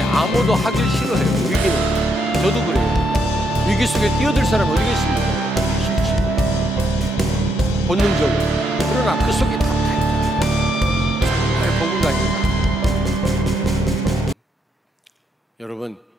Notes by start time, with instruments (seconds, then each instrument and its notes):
Already playing: fingered electric bass C2, distorted electric guitar A2 E3 A3, clean electric guitar A2 C4 E4 A4, felt piano D5, violin C6
0.13 snare
0.32 fingered electric bass C2, distorted electric guitar A2 E3, clean electric guitar E4, felt piano C5, snare
0.54 snare
0.73 fingered electric bass C2, distorted electric guitar A2 E3, clean electric guitar C4, snare
0.77 violin E6
0.94 snare
1.05 snare
1.13 fingered electric bass C2, distorted electric guitar A2 E3, clean electric guitar A3, felt piano C5, snare
1.25 snare
1.35 snare
1.45 snare
1.53 fingered electric bass D1, overdriven electric guitar D2 A2 D3 A3 F4, felt piano D5, violin E5, kick, crash
1.95 crash
2.16 violin F5
2.35 fingered electric bass D2, felt piano D5, snare, crash
2.74 fingered electric bass D1, felt piano F5, violin A5, kick, crash
2.96 kick
3.14 fingered electric bass D1, felt piano D5, kick, crash
3.55 fingered electric bass D1, crash
3.95 fingered electric bass D1, felt piano D5, snare, crash
4.35 fingered electric bass F1, felt piano C5, violin A5, kick, snare, crash
4.75 fingered electric bass D1, overdriven electric guitar C3 G3 C4 E4 G4 C5, felt piano C5, violin G5, kick, crash
5.16 felt piano D5, crash
5.56 fingered electric bass D1, felt piano E5, violin E5, snare, crash
5.98 fingered electric bass D1, kick, crash
6.18 kick
6.37 fingered electric bass D1, felt piano D5, kick, crash
6.77 fingered electric bass D1, felt piano C5, crash
7.00 snare
7.18 fingered electric bass D1, snare, crash
7.59 fingered electric bass D1, felt piano C5, kick, snare, crash
7.98 fingered electric bass D1, overdriven electric guitar D2 A2 D3 A3 F4, felt piano D5, violin E5, kick, crash
8.40 crash
8.62 violin F5
8.79 fingered electric bass D2, felt piano D5, violin A5, snare, crash
9.19 fingered electric bass D1, felt piano F5, kick, crash
9.41 kick
9.60 fingered electric bass D1, felt piano D5, violin A5, kick, crash
9.98 fingered electric bass D1, crash
10.22 snare
10.38 fingered electric bass D1, felt piano D5, snare, crash
10.43 violin D6
10.81 fingered electric bass F1, felt piano C5, kick, crash
11.21 fingered electric bass D1, overdriven electric guitar C3 G3 C4 E4 G4 C5, felt piano C5, kick, crash
11.25 violin C6
11.62 felt piano D5, crash
12.01 fingered electric bass D1, felt piano E5, snare, crash
12.44 fingered electric bass D1, kick, crash
12.64 kick
12.82 fingered electric bass D1, felt piano D5, kick, snare
13.05 snare
13.23 fingered electric bass D1, felt piano C5, snare
13.46 snare
13.64 fingered electric bass D1, snare
13.87 snare
14.05 fingered electric bass D1, felt piano C5, snare
14.28 snare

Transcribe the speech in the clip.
아무도 하길 싫어해요. 위기는. 저도 그래요. 위기 속에 뛰어들 사람 어디가 있습니까, 여러분? 다 싫지. 예, 본능적으로. 그러나 그 속에 답다 있다는 거예요. 정말 복음 가진 사람은. 여러분,